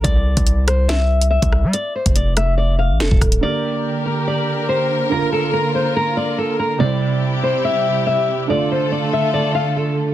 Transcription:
<<
  \new Staff \with { instrumentName = "Nylon-string guitar" } { \time 4/4 \key d \minor \tempo 4 = 142 d''4. c''8 e''4 e''4 | d''8 c''8 d''8 e''8 d''8 f''8 a'8 r8 | d''4. bes'8 d''4 c''4 | bes'8 a'8 bes'8 c''8 bes'8 d''8 a'8 bes'8 |
d''4. c''8 e''4 e''4 | d''8 c''8 d''8 e''8 d''8 f''8 a'8 r8 | }
  \new Staff \with { instrumentName = "String section" } { \time 4/4 \key d \minor << { r1 | r1 | <d bes bes'>1~ | <d bes bes'>1 |
<c g g'>1 | <d a a'>1 | } \\ { r1 | r1 | g'1 | f'1 |
e'1 | f'1 | } >> }
  \new Staff \with { instrumentName = "Felt piano" } { \time 4/4 \key d \minor r1 | r1 | <d bes g' bes'>1 | <d bes f' bes'>1 |
<c g e' c''>1 | <d a f' d''>1 | }
  \new Staff \with { instrumentName = "808-style bass" } { \clef bass \time 4/4 \key d \minor c,8. c,2~ c,8 c,8 g16 | r8. f,,2 a,,16 f,,16 d,,16 d,,8 | r1 | r1 |
r1 | r1 | }
  \new DrumStaff \with { instrumentName = "Drums" } \drummode { \time 4/4 <hh bd>8. <hh bd>16 hh8 <hh ss>8 <hh sn>8. hh16 r16 <hh bd>16 ss8 | hh8. <hh bd>16 hh8 <hh ss>8 r4 sn16 bd16 <hh bd ss>16 hh16 | r4 r4 r4 r4 | r4 r4 r4 r4 |
r4 r4 r4 r4 | r4 r4 r4 r4 | }
>>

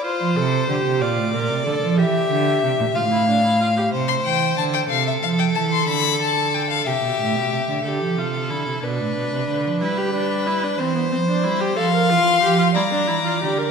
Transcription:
<<
  \new Staff \with { instrumentName = "Violin" } { \time 6/8 \key c \mixolydian \tempo 4. = 61 r2. | r2. | r16 c'''16 g''8 a''16 g''16 f''16 e''16 f''16 g''16 a''16 c'''16 | b''8 a''8 g''16 f''16 e''4. |
r2. | r2. | \key f \major c'''4. bes''4. | }
  \new Staff \with { instrumentName = "Violin" } { \time 6/8 \key c \mixolydian c''4. d''4. | e''4. f''4. | c''4. a'4.~ | a'4. g'4. |
a'4. b'4. | b'4. c''4. | \key f \major f''4. d''4. | }
  \new Staff \with { instrumentName = "Viola" } { \time 6/8 \key c \mixolydian f'8 a'8 g'8 f'8 bes'8 a'8 | g'4. f'16 e'16 d'16 e'16 f'16 g'16 | r2. | r2. |
g'8 f'8 e'8 d'4. | e'16 g'16 d'8 e'16 d'16 c'16 b16 c'16 d'16 e'16 g'16 | \key f \major a'16 bes'16 f'8 g'16 f'16 e'16 d'16 e'16 f'16 g'16 bes'16 | }
  \new Staff \with { instrumentName = "Cello" } { \clef bass \time 6/8 \key c \mixolydian r16 f16 c8 d16 c16 bes,16 a,16 bes,16 c16 d16 f16 | e8 d8 c16 bes,16 a,4. | c8 e8 d8 c8 f8 e8 | d4. c16 b,16 a,16 b,16 c16 d16 |
d16 f16 c8 d16 c16 b,16 a,16 b,16 c16 d16 f16 | g4. e8 f8 g8 | \key f \major f8 e8 f8 g8 e8 d8 | }
>>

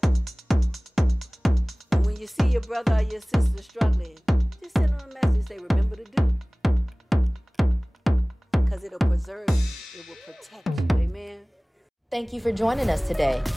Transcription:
\new DrumStaff \with { instrumentName = "Drums" } \drummode { \time 4/4 \tempo 4 = 127 <hh bd>16 hh16 hho16 hh16 <hh bd>16 hh16 hho16 hh16 <hh bd>16 hh16 hho16 hh16 <hh bd>16 hh16 hho16 hh16 | <hh bd>16 hh16 hh16 hh16 <hh bd>16 hh16 hh16 hh16 <hh bd>16 hh16 hh16 hh16 <hh bd>16 hh16 hh16 hh16 | <hh bd>16 hh16 hh16 hh16 <hh bd>16 hh16 hh16 hh16 <hh bd>16 hh16 hh16 hh16 <hh bd>16 hh16 hh16 hh16 | <hh bd>16 hh16 hh16 hh16 <hh bd>16 hh16 hh16 hh16 <hh bd>16 hh16 hh16 hh16 <hh bd>16 hh16 hh16 hh16 |
<hh bd>16 hh16 hh16 hh16 bd16 hh16 hh16 hh16 <hh bd>16 hh16 hh16 hh16 <hh bd>16 hh16 hh16 hh16 | <cymc bd>4 r4 r8 toml16 tomfh16 bd4 | r4 r4 r4 r4 | }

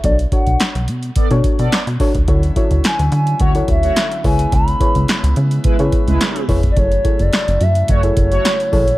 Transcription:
<<
  \new Staff \with { instrumentName = "Soft synth lead" } { \time 4/4 \key b \dorian \tempo 4 = 107 d''8 fis''4 r2 r8 | r4 gis''8 gis''8 fis''8 e''4 gis''8 | b''4. r2 r16. d''32 | cis''8. d''8. e''8 cis''2 | }
  \new Staff \with { instrumentName = "FM electric piano" } { \time 4/4 \key b \dorian <d' fis' a' cis''>16 r16 <d' fis' a' cis''>8. r4 <d' fis' a' cis''>8 r8. <d' fis' a' cis''>16 r16 | <e' fis' a' cis''>16 r16 <e' fis' a' cis''>8. r4 <e' fis' a' cis''>8 r8. <e' gis' b' cis''>8~ | <e' gis' b' cis''>16 r16 <e' gis' b' cis''>8. r4 <e' gis' b' cis''>8 r8. <e' gis' b' cis''>16 r16 | <e' gis' a' cis''>16 r16 <e' gis' a' cis''>8. r4 <e' gis' a' cis''>8 r8. <e' gis' a' cis''>16 r16 | }
  \new Staff \with { instrumentName = "Analog polysynth" } { \time 4/4 \key b \dorian r2 <b a' d''>16 r8 <b a' d''>8 r8. | r2 <a fis' cis''>16 r8 <a fis' cis''>8 r8. | r2 <gis e' b'>16 r8 <gis e' b'>8. r8 | r2 <a fis' cis''>16 r8 <a fis' cis''>8 r8. | }
  \new Staff \with { instrumentName = "Pipe organ" } { \time 4/4 \key b \dorian r1 | e'2.~ e'8 e'8~ | e'1~ | e'1 | }
  \new Staff \with { instrumentName = "Pipe organ" } { \clef bass \time 4/4 \key b \dorian r1 | <d fis cis'>2.~ <d fis cis'>8 <cis gis b>8~ | <cis gis b>1 | <cis fis a>1 | }
  \new Staff \with { instrumentName = "Analog synth bass" } { \clef bass \time 4/4 \key b \dorian b,,8 r16 b,,16 r16 b,,16 b,8 r16 b,16 r16 b,16 r16 b,16 r16 cis,16 | d,8 r16 d,16 r16 d,16 d8 d,8 d,8 r8 cis,8 | cis,8 r16 cis,16 r16 cis,16 cis8 cis16 cis16 r16 cis,16 r8 eis,,8 | fis,,8 r16 fis,,16 r16 fis,,16 fis,8 fis,,8 fis,,8 r8 ais,,8 | }
  \new DrumStaff \with { instrumentName = "Drums" } \drummode { \time 4/4 <hh bd>16 hh16 <hh bd>16 hh16 <hc hh sn>16 hh16 hh16 hh16 <hh bd>16 hh16 <hh bd>16 hh16 <hc hh sn>16 hh16 <hho bd>16 <hh bd>16 | <hh bd>16 hh16 <hh bd>16 hh16 <hc hh sn>16 hh16 hh16 hh16 <hh bd>16 hh16 <hh bd>16 hh16 <hc hh sn>16 hh16 <hho bd>16 hh16 | <hh bd>16 hh16 <hh bd>16 hh16 <hc hh sn>16 hh16 hh16 hh16 <hh bd>16 hh16 <hh bd>16 hh16 <hc hh sn>16 hh16 <hho bd>16 <hh bd>16 | <hh bd>16 hh16 <hh bd>16 hh16 <hc hh sn>16 hh16 hh16 hh16 <hh bd>16 hh16 <hh bd>16 hh16 <hc hh sn>16 hh16 <hho bd>16 hh16 | }
>>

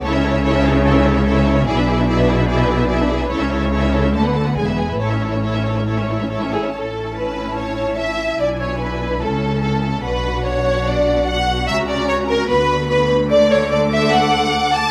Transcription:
<<
  \new Staff \with { instrumentName = "Violin section" } { \time 4/4 \key a \major \tempo 4 = 146 cis''16 e''16 cis''16 e''16 cis''16 e''16 cis''16 e''16 cis''16 e''16 cis''16 e''16 cis''16 e''16 cis''16 e''16 | d''16 e''16 d''16 e''16 d''16 e''16 d''16 e''16 d''16 e''16 d''16 e''16 d''16 e''16 d''16 e''16 | cis''16 e''16 cis''16 e''16 cis''16 e''16 cis''16 e''16 a''16 fis''16 a''16 fis''16 gis''16 e''16 gis''16 e''16 | cis''16 e''16 cis''16 e''16 cis''16 e''16 cis''16 e''16 cis''16 e''16 cis''16 e''16 cis''16 e''16 cis''16 e''16 |
a''1 | gis''2 a''2 | fis''1 | ais''2 b''2 |
\key d \major d'''1 | }
  \new Staff \with { instrumentName = "Violin section" } { \time 4/4 \key a \major << { r1 | r1 | r1 | r2. r8 gis'8 |
a'4 b'4 cis''4 e''4 | d''8 cis''8 b'4 a'4 a'8 a'8 | b'4 cis''4 d''4 fis''4 | e''8 d''8 cis''8 ais'8 b'4 b'8 r8 |
\key d \major d''8 cis''8 d''8 e''8 fis''4. a''8 | } \\ { a'16 cis''16 a'16 cis''16 a'16 cis''16 a'16 cis''16 a'16 cis''16 a'16 cis''16 a'16 cis''16 a'16 cis''16 | gis'16 b'16 gis'16 b'16 gis'16 b'16 gis'16 b'16 gis'16 b'16 gis'16 b'16 gis'16 b'16 gis'16 b'16 | a'16 cis''16 a'16 cis''16 a'16 cis''16 a'16 cis''16 a'16 b'16 a'16 b'16 gis'16 b'16 gis'16 b'16 | a'16 cis''16 a'16 cis''16 a'16 cis''16 a'16 cis''16 a'16 cis''16 a'16 cis''16 a'16 cis''16 a'16 cis''16 |
r1 | r1 | r1 | r1 |
r1 | } >> }
  \new Staff \with { instrumentName = "Viola section" } { \time 4/4 \key a \major << { r1 | r1 | r1 | r1 |
e'1~ | e'1 | fis'1~ | fis'1 |
\key d \major a'1 | } \\ { e'16 cis'16 e'16 cis'16 e'16 cis'16 e'16 cis'16 e'16 cis'16 e'16 cis'16 e'16 cis'16 e'16 cis'16 | e'16 d'16 e'16 d'16 e'16 d'16 e'16 d'16 e'16 d'16 e'16 d'16 e'16 d'16 e'16 d'16 | e'16 cis'16 e'16 cis'16 e'16 cis'16 e'16 cis'16 a16 b16 a16 b16 gis16 b16 gis16 b16 | e'16 cis'16 e'16 cis'16 e'16 cis'16 e'16 cis'16 e'16 cis'16 e'16 cis'16 e'16 cis'16 e'16 cis'16 |
cis'1 | d'2 cis'2 | d'1 | cis'2 b2 |
a1 | } >> }
  \new Staff \with { instrumentName = "Cello section" } { \clef bass \time 4/4 \key a \major cis1 | b,1 | cis2 d4 e,4 | a,2.~ a,8 r8 |
a,1 | b,2 cis2 | b,1 | cis2 d2~ |
\key d \major d1 | }
  \new Staff \with { instrumentName = "Double bass section" } { \clef bass \time 4/4 \key a \major cis,1 | b,,1 | cis,2 d,4 e,,4 | a,,2.~ a,,8 r8 |
a,,1 | b,,2 cis,2 | b,,1 | cis,2 d,2~ |
\key d \major d,1 | }
>>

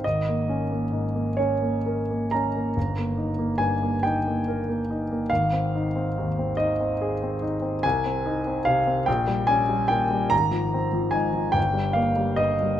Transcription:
<<
  \new Staff \with { instrumentName = "Grand piano" } { \time 6/8 \key aes \major \tempo 4. = 47 ees''4. des''4 bes''8~ | bes''4 aes''8 g''4. | f''4. ees''4 r8 | aes''4 f''8 g''8 aes''8 g''8 |
bes''4 aes''8 g''8 f''8 ees''8 | }
  \new Staff \with { instrumentName = "Grand piano" } { \time 6/8 \key aes \major aes,,16 bes16 des'16 bes16 aes,16 bes16 des'16 bes16 bes'16 bes16 des'16 bes16 | g,,16 bes16 ees'16 bes16 g,16 bes16 ees'16 bes16 bes'16 bes16 ees'16 bes16 | aes,,16 c'16 ees'16 c'16 ees,16 c'16 ees'16 c'16 aes'16 c'16 ees'16 c'16 | c,16 c'16 ees'16 c'16 c16 c'16 bes,,16 g16 des'16 g16 bes,16 g16 |
aes,,16 f16 c'16 f16 aes,16 f16 g,,16 g16 bes16 g16 g,16 g16 | }
>>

